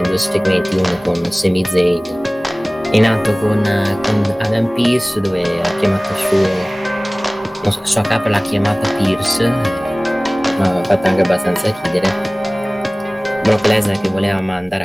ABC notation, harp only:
X:1
M:4/4
L:1/8
Q:1/4=150
K:Ab
V:1 name="Harp"
d2 c6 | e3 d2 e f e | d2 c2 d2 z2 | e3 d2 e f e |
d2 c6 | e3 d2 e f e | d2 c2 d2 z2 | e3 d2 e f e |
d2 c6 |]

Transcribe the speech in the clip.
in due segmenti, uno con Sami Zayn e un altro con, con Adam Pierce dove ha chiamato suo, non so, sua capa l'ha chiamato Pierce, e, mi ha fatto anche abbastanza ridere. Brock Lesnar che voleva andare